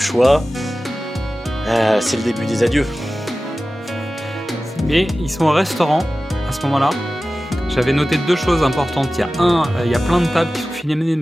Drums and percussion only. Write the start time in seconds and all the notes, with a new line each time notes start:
0.09 snare
0.24 kick, closed hi-hat, crash
0.55 closed hi-hat
0.85 snare, closed hi-hat
1.15 kick, closed hi-hat
1.46 kick, closed hi-hat
1.76 closed hi-hat
2.06 snare, closed hi-hat
2.36 closed hi-hat
2.67 kick, closed hi-hat
2.97 closed hi-hat
3.27 snare, closed hi-hat
3.58 closed hi-hat
3.88 closed hi-hat
4.18 closed hi-hat
4.49 snare, closed hi-hat
4.79 kick, closed hi-hat
5.09 kick, closed hi-hat
5.40 closed hi-hat
5.70 snare, closed hi-hat
6.00 kick, closed hi-hat
6.30 kick, closed hi-hat
6.61 closed hi-hat
6.91 snare, closed hi-hat
7.22 closed hi-hat
7.52 kick, closed hi-hat
7.82 closed hi-hat
8.13 snare, closed hi-hat
8.43 kick, closed hi-hat
8.73 closed hi-hat, high tom
8.88 closed hi-hat, high tom
9.03 closed hi-hat
9.19 mid tom
9.34 closed hi-hat, mid tom
9.49 closed hi-hat
9.64 closed hi-hat, floor tom
9.79 floor tom
9.94 kick, closed hi-hat, crash
10.25 closed hi-hat
10.55 snare, closed hi-hat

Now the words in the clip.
choix. Euh, c'est le début des adieux. Mais ils sont au restaurant à ce moment-là. J'avais noté deux choses importantes. Il y a un, euh, il y a plein de tables qui sont filmées de